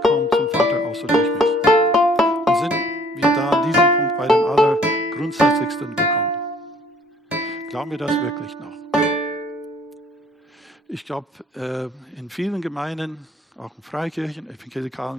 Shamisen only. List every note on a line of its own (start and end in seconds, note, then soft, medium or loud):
0.05 0.29 A#4 medium
0.32 0.56 A#4 medium
0.60 1.09 D5 medium
1.14 1.37 A#4 medium
1.41 1.64 A#4 medium
1.67 1.90 A4 medium
1.94 2.17 F4 medium
2.19 2.42 E4 medium
2.47 3.20 F4 medium
3.24 3.47 D4 medium
3.52 3.74 E4 medium
3.78 4.25 F4 medium
4.30 4.54 A4 medium
4.58 5.37 A4 medium
5.41 8.05 D4 medium
8.94 13.54 D4 soft